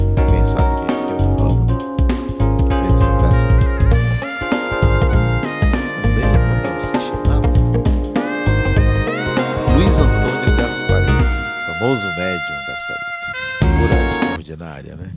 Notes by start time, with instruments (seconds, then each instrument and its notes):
Already playing: fingered electric bass F#1, tine electric piano C#4 D#4 F#4 A#4
0.17 tine electric piano C#4 D#4 F#4 A#4, kick, closed hi-hat
0.28 fingered electric bass G#1, kick, closed hi-hat
0.48 closed hi-hat
0.58 tine electric piano C#4 D#4 F#4 A#4, kick, closed hi-hat
0.77 closed hi-hat
0.89 tine electric piano C#4 D#4 F#4 G#4, snare, closed hi-hat
1.08 closed hi-hat
1.19 fingered electric bass F#1, closed hi-hat
1.38 fingered electric bass G#1, closed hi-hat
1.49 fingered electric bass A#1, closed hi-hat
1.68 tine electric piano C#4 F4 G#4 C5, closed hi-hat
1.80 closed hi-hat
1.98 muted fingered electric bass stroke, kick, closed hi-hat
2.10 snare, closed hi-hat
2.29 muted fingered electric bass stroke, closed hi-hat
2.40 fingered electric bass G#1, tine electric piano C#4 F4 G#4 A#4, closed hi-hat
2.59 kick, closed hi-hat
2.70 tine electric piano C#4 F4 G#4 C5, kick, closed hi-hat
2.89 fingered electric bass A#1, kick, closed hi-hat
3.00 fingered electric bass G#1, tine electric piano C#4 F4 G#4 C5, kick, closed hi-hat
3.19 fingered electric bass A#1, kick, closed hi-hat
3.31 fingered electric bass A#2, muted trumpet A#4, kick, closed hi-hat
3.50 fingered electric bass A#1, kick, closed hi-hat
3.58 muted trumpet C5, kick, closed hi-hat
3.67 muted trumpet A#4
3.78 fingered electric bass G#1, muted trumpet G#4, kick, closed hi-hat
3.86 muted trumpet A#4
3.91 fingered electric bass A#1, clean electric guitar A#3, muted trumpet D5, kick, closed hi-hat, crash
4.11 muted clean electric guitar stroke
4.22 clean electric guitar C#4, muted trumpet F5, closed hi-hat
4.41 tine electric piano D4 F4 G#4 C5, muted fingered electric bass stroke, closed hi-hat
4.52 tine electric piano D4 F4 G#4 A#4, clean electric guitar D4, snare, closed hi-hat
4.71 tine electric piano D4 F4 G#4 C5, muted fingered electric bass stroke
4.82 fingered electric bass G#1, tine electric piano D3 F4 G#4 A#4, muted clean electric guitar stroke, kick, closed hi-hat
4.90 tine electric piano C5
5.01 clean electric guitar A#3, kick, closed hi-hat
5.09 fingered electric bass A#1, clean electric guitar G#3, muted trumpet F#5, kick, closed hi-hat
5.14 muted trumpet F5
5.43 muted trumpet D#5, muted clean electric guitar stroke, snare, closed hi-hat
5.62 clean electric guitar G#3, kick, closed hi-hat
5.73 muted trumpet D5, muted clean electric guitar stroke, snare, closed hi-hat
6.04 fingered electric bass G#1, clean electric guitar A#3, closed hi-hat
6.23 fingered electric bass G#1, clean electric guitar G#3, tine electric piano D4 F4 G#4 C5, closed hi-hat
6.34 fingered electric bass A#1, clean electric guitar A#3, muted trumpet A#4, kick, closed hi-hat
6.64 clean electric guitar C#4, tine electric piano D4 F4 G#4 D5, closed hi-hat
6.83 muted fingered electric bass stroke, muted clean electric guitar stroke, closed hi-hat
6.94 tine electric piano D4 F4 G#4 C5, clean electric guitar D4, snare, closed hi-hat
7.14 muted clean electric guitar stroke, muted fingered electric bass stroke
7.25 fingered electric bass G#1, kick, closed hi-hat
7.44 clean electric guitar A#3, kick, closed hi-hat
7.55 fingered electric bass A#1, muted clean electric guitar stroke, kick, closed hi-hat
7.74 clean electric guitar A#3
7.85 clean electric guitar G#3, kick, snare, closed hi-hat
8.04 closed hi-hat
8.16 clean electric guitar A#3, tine electric piano D4 F4 G#4 D5, muted trumpet C5, snare, closed hi-hat
8.46 fingered electric bass G#1, tine electric piano D#4 F#4 A#4 C5, muted clean electric guitar stroke, closed hi-hat
8.65 fingered electric bass F#1, clean electric guitar C4, closed hi-hat
8.76 fingered electric bass G#1, string section C3 G#3 D#4 F#4, clean electric guitar G#3, muted trumpet D#5, kick, closed hi-hat
8.96 muted clean electric guitar stroke
9.07 clean electric guitar A#3, muted trumpet F#5, closed hi-hat
9.26 tine electric piano D#4 F#4 A#4 C5, muted fingered electric bass stroke, closed hi-hat
9.37 clean electric guitar C4, tine electric piano D#4 F#4 A#4 C5, muted trumpet F5, snare, closed hi-hat
9.56 tine electric piano D#4 F#4 A#4 C5, muted fingered electric bass stroke
9.67 fingered electric bass F#1, tine electric piano D#4 F#4 A#4 D5, muted trumpet D#5, muted clean electric guitar stroke, kick, closed hi-hat
9.75 tine electric piano D#5
9.86 clean electric guitar A#3, kick, closed hi-hat
9.98 fingered electric bass G#1, clean electric guitar G#3, muted trumpet F#5, kick, closed hi-hat
10.28 muted clean electric guitar stroke, snare, closed hi-hat
10.47 clean electric guitar G#3, kick, closed hi-hat
10.59 muted clean electric guitar stroke, snare, closed hi-hat
10.89 fingered electric bass F#1, clean electric guitar A#3, closed hi-hat
11.08 fingered electric bass C2, clean electric guitar G#3, tine electric piano D#4 F#4 A#4 D#5, closed hi-hat
11.19 muted trumpet F5, kick, snare
13.34 muted trumpet C5
13.62 fingered electric bass D#2, string section C#3 A#3 D#4 F5, clean electric guitar G#3, tine electric piano C#4 F4 F#4 A#4, muted trumpet C#5, kick, closed hi-hat, crash, tambourine
13.92 clean electric guitar A#3, tine electric piano C#4 F4 F#4 A4, kick, closed hi-hat, tambourine
14.00 tine electric piano A#4
14.11 muted clean electric guitar stroke, muted fingered electric bass stroke, closed hi-hat
14.22 snare, closed hi-hat, tambourine